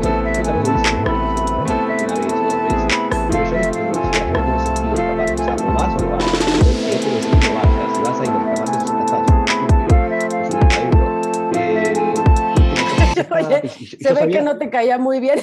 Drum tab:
HH |x--------x--x-----x-----x--------------x--x-----|x--------x--x-x-x-x-----x-----x-----------o-----|x--------x--x-----x-----x--------------x--x-----|x--------x--x-----x-----x-----x-----------x-----|
CP |------------------------x-----------------------|------------------------------------x-----------|------------------------x-----------------------|------------------------------------------------|
SD |------------------------------r-----------------|------------------------------------------r-----|------------------------------r-----------------|---------------r--------------------o-o-o-o-o-o-|
BD |------------------------------------------------|------------------------------------------------|------------------------------------------------|------------------------------------------------|

HH |x--------x--x-----x-----x--------------x--x-----|x--------x--x-x-x-x-----x-----x-----------x-----|x--------x--x-----x-----x--------------x--x-----|x--------x--x-----x-----x-----x-----------x-----|
CP |------------------------x-----------------------|------------------------------------x-----------|------------------------x-----------------------|------------------------------------x-----------|
SD |------------------------------------------------|------------------------------------------------|------------------------------------------------|------------------------------------------------|
BD |o--------------------o--------o-----------------|------------------------------o-----------o-----|o--------------------o--------o-----------------|---------------------o--------o-----------o-----|